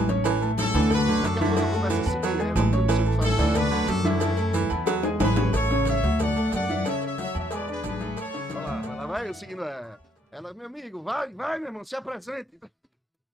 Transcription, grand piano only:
0.09 C#4 C#5 C#6
0.41 A3 A4 A5
0.74 D3 D4 D5
1.07 F#3 F#4 F#5
1.41 E3 E4 E5
1.58 E3 E4 E5
1.74 A3 A4 A5
2.07 B3 B4 B5
2.39 G#3 G#4 G#5
2.73 C#4 C#5 C#6
3.06 A3 A4 A5
3.39 D3 D4 D5
3.72 F#3 F#4 F#5
4.05 E3 E4 E5
4.21 E3 E4 E5
4.37 A3 A4 A5
4.70 B3 B4 B5
5.04 G#3 G#4 G#5
5.37 C#4 C#5 C#6
5.71 C#3 C#4 C#5
6.04 F#3 F#4 F#5
6.36 A3 A4 A5
6.69 E3 E4 E5
6.86 C#3 C#4 C#5
7.19 F#3 F#4 F#5
7.51 G#3 G#4 G#5
7.68 D4 D5 D6
8.01 A3 A4 A5
8.34 C#3 C#4 C#5
8.67 F#3 F#4 F#5
9.01 A3 A4 A5
9.33 E3 E4 E5
9.50 C#3 C#4 C#5
9.83 F#3 F#4 F#5
10.16 G#3 G#4 G#5
10.32 D4 D5 D6
10.66 B3 B4 B5

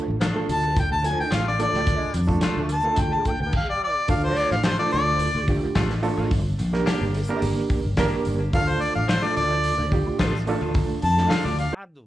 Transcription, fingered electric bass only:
0.08 A1
0.49 D2
0.91 D2
1.32 A1
1.73 D2
2.14 F2
2.57 D2
2.98 D2
3.26 muted fingered electric bass stroke
3.40 D2
4.09 D2
4.51 A1
4.94 D2
5.35 D2
5.75 A1
6.18 A1
6.32 G1
6.60 A#1
7.01 G1
7.42 G1
7.85 G1
8.27 G1
8.54 D2
8.96 A1
9.37 D2
9.79 D2
10.20 A1
10.61 D2
11.03 F2
11.45 D2

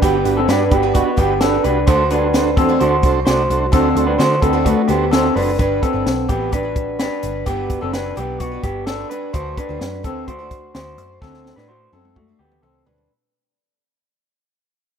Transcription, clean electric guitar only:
0.02 B3 G4
0.37 C4 A4
0.49 D4 B4
0.72 B3 G4
0.95 B3 F#4
1.18 B3 G4
1.41 D4 A4
1.64 D4 B4
1.87 F#4 C5
2.11 D4 B4
2.57 C4 A4
2.80 F#4 C5
3.25 F#4 C5
3.72 C4 A4
4.07 D4 B4
4.18 F#4 C5
4.42 C4 A4
4.65 A3 F#4
4.88 B3 G4
5.11 C4 A4
5.36 D4 B4
5.59 D4 B4
5.82 C4 A4
6.29 B3 G4
6.53 D4 B4
7.00 D4 B4
7.46 B3 G4
7.82 C4 A4
7.93 D4 B4
8.17 B3 G4
8.40 B3 F#4
8.64 B3 G4
8.86 D4 A4
9.10 D4 B4
9.33 F#4 C5
9.58 D4 B4
10.05 C4 A4
10.28 F#4 C5
10.75 F#4 C5
11.22 C4 A4
11.56 D4 B4
11.68 F#4 C5
11.93 C4 A4
12.16 A3 F#4
12.39 B3 G4
12.62 C4 A4
12.86 D4 B4

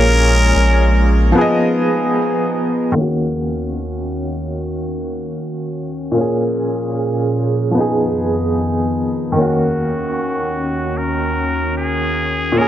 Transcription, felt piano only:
Already playing: A#2 A#3 G#4 C#5
1.32 F3 B3
1.38 G#4 D#5
2.92 D#3 A#3
2.98 C#4 F#4
6.12 A#2 A#3
6.17 C#4 G#4
7.71 F3 B3
7.77 D#4 G#4
9.32 D#3 A#3
9.38 C#4 F#4
12.52 A#2 A#3
12.58 C#4 G#4

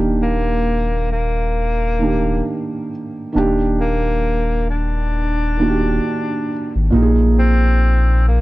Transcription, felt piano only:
Already playing: D#3 A#3 D4 G4
1.99 D#3 A#3 D4
2.04 G4
3.33 D#3 A#3 D4
3.38 G4
5.57 D#3 A#3 D4
5.63 F#4
5.69 G4
6.90 A#2 A#3 D#4
6.96 G4
7.02 G#4

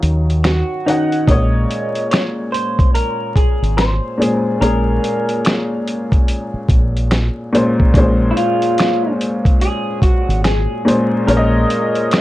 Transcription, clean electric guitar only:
0.45 F#4
0.86 D#4
1.28 D#5
2.11 C#5
2.52 C5
2.94 A#4
3.36 G#4
3.77 C5
4.61 A#4
8.31 E4
8.37 F4
9.62 G#4
10.03 F#4
10.44 G#4
11.28 A#4

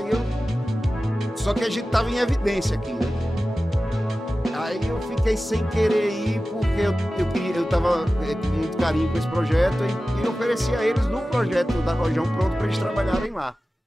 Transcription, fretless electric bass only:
0.12 A1
0.48 B2
0.67 A2
0.84 A1
1.03 A2
1.40 A1
1.93 A1
2.65 A2
2.84 muted fretless electric bass stroke
3.01 E1
3.37 A2
3.56 E2
3.73 A1
3.92 A2
4.29 A1
4.82 A1
5.54 E2
5.73 E2
6.26 A2
6.62 F#1
6.82 F#2
7.18 F#1
7.71 F#1
8.43 F#2
8.62 muted fretless electric bass stroke
8.79 E1
9.15 B2
9.35 A2
9.52 B1
9.71 B2
10.07 B1
10.60 B1
11.33 B2
11.52 muted fretless electric bass stroke
11.69 A1
12.05 B2
12.24 A2
12.41 A1
12.60 A2
12.96 A1

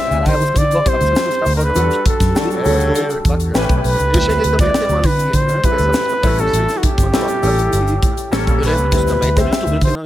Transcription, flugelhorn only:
Already playing: E5
0.28 C5
0.58 D5
0.88 C5
1.56 A#4
1.64 B4
2.08 A4
3.86 B4
4.60 D5
5.06 B4
5.35 C5
5.65 B4
6.40 A4
6.77 F#4
6.85 G4
8.65 B4
9.39 E5
9.84 C5

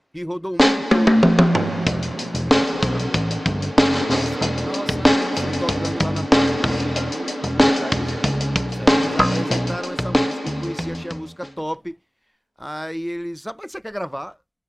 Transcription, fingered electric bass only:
1.87 E1
2.34 E1
2.83 B1
3.14 A1
3.46 G1
3.77 F#1
4.09 D#1
4.41 E1
4.89 E1
5.37 F#1
5.69 G1
6.00 G1
6.32 E1
6.64 E1
7.43 E1
7.92 E1
8.24 C#2
8.56 B1
8.87 A1
9.19 B1
9.51 B1
9.99 B1
10.46 D2
10.79 E2
11.11 E2
11.42 C#2
11.74 A#1

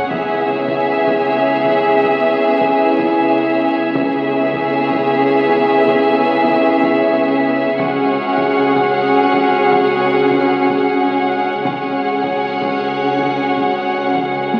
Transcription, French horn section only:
0.09 B3 E4
3.93 B3 E4
7.79 G#3 F#4
11.63 G#3 F#4

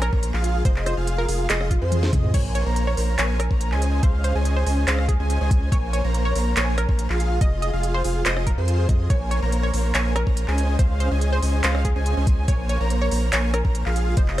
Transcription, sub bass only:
Already playing: A#1
0.13 A#1
0.34 A#1
0.65 F1
0.97 F1
1.28 F1
1.49 F1
1.82 F2
2.13 F2
2.34 A#1
2.66 A#1
2.97 A#1
3.19 A#1
3.51 A#1
3.72 C#2
4.03 C#2
4.35 C#2
4.66 C#2
4.87 C#2
5.20 C#2
5.41 C#2
5.72 A#1
6.04 A#1
6.35 A#1
6.57 A#1
6.89 A#1
7.10 A#1
7.41 F1
7.73 F1
8.05 F1
8.26 F1
8.58 F2
8.89 F2
9.10 A#1
9.42 A#1
9.74 A#1
9.95 A#1
10.27 A#1
10.48 C#2
10.79 C#2
11.11 C#2
11.42 C#2
11.64 C#2
11.96 C#2
12.17 C#2
12.48 A#1
12.80 A#1
13.12 A#1
13.33 A#1
13.65 A#1
13.86 A#1
14.17 F1

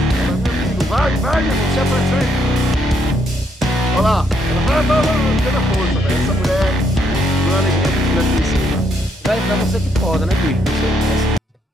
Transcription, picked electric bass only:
0.10 B0
0.28 B0
0.46 E1
0.64 B0
0.98 B0
1.16 B0
1.33 D1
1.51 F#1
2.22 B0
2.73 D1
3.10 B0
3.63 B1
3.98 B0
4.32 E1
4.68 B0
5.03 D1
5.38 B0
5.74 B0
5.92 B0
6.09 E1
6.26 B0
6.61 B0
6.79 B0
6.97 D1
7.14 F#1
7.85 B0
8.38 D1
8.72 B0
9.26 B1
9.61 B0
9.95 B0
10.14 B0
10.31 B0
10.48 B0
10.66 D1

